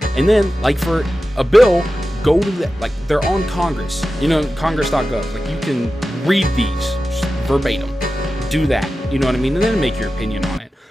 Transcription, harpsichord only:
0.01 1.55 D3 medium
0.01 1.55 B3 medium
0.01 1.56 C#4 medium
0.01 1.57 F#4 medium
1.62 3.15 D3 medium
1.62 3.15 G3 medium
1.62 3.16 B3 medium
1.62 3.16 F#4 medium
3.22 4.75 D3 medium
3.22 4.76 F#3 medium
3.22 4.76 A3 medium
3.22 4.77 F#4 medium
4.82 6.35 E3 medium
4.82 6.35 G#3 medium
4.82 6.36 B3 medium
4.82 6.36 G#4 medium
6.42 7.95 D3 medium
6.42 7.95 B3 medium
6.42 7.96 C#4 medium
6.42 7.97 F#4 medium
8.01 9.55 D3 medium
8.01 9.55 G3 medium
8.01 9.55 B3 medium
8.01 9.56 F#4 medium
9.61 10.58 D3 medium
9.61 10.58 F#3 medium
9.61 10.58 A3 medium
9.61 10.58 F#4 medium

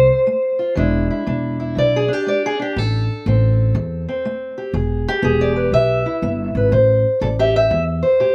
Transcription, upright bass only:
0.77 1.08 E1 loud
1.27 1.73 E1 medium
1.77 2.07 B1 medium
2.76 3.06 A1 medium
3.26 3.72 A1 medium
3.75 4.05 E2 medium
4.74 5.04 E1 medium
5.23 5.69 E1 loud
5.72 6.03 B1 medium
6.22 6.52 G1 medium
6.55 6.70 G#1 medium
6.72 7.02 A1 medium
7.21 7.68 A1 medium
7.71 8.01 E2 medium

